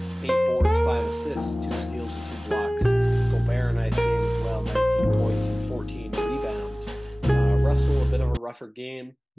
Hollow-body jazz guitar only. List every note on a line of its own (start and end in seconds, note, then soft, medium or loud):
0.00 0.29 A#4 medium
0.29 0.63 C5 medium
0.65 2.54 A#4 medium
2.51 2.85 G#4 medium
2.85 3.97 G4 medium
3.98 4.73 A#4 medium
4.75 5.78 C5 medium
6.18 7.28 G#4 medium
7.29 8.37 G#4 medium